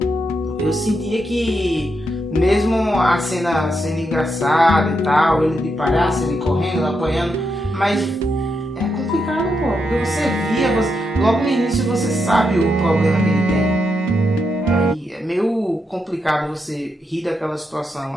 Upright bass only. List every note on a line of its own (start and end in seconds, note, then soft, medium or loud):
0.02 0.48 C#2 medium
0.60 1.07 G#1 medium
1.19 1.66 C#2 medium
1.77 2.24 G#1 medium
2.36 2.82 C#2 medium
2.94 3.41 B1 medium
3.52 3.99 F#2 medium
4.11 4.58 B1 medium
4.70 5.17 F#2 medium
5.29 5.75 B1 medium
5.88 6.34 B1 medium
6.46 6.93 F#2 medium
7.05 7.52 C2 medium
7.64 8.11 G2 medium
8.22 8.69 C2 medium
8.80 9.27 F2 medium
9.39 9.98 C2 medium
9.98 10.45 F2 medium
10.57 10.80 C2 medium
11.15 11.38 F2 medium
11.73 12.20 G#2 medium
12.33 12.92 D#2 medium
12.92 13.38 G#2 medium
13.50 13.73 D#2 medium
14.08 14.32 G#2 medium
14.67 14.95 F#2 medium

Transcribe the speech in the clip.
Eu sentia que mesmo a cena sendo engraçada e tal, ele de palhaço, ele correndo, apanhando, mas é complicado, pô, porque você via, você, logo no início você sabe o problema que ele tem. Aí é meio complicado você rir daquela situação.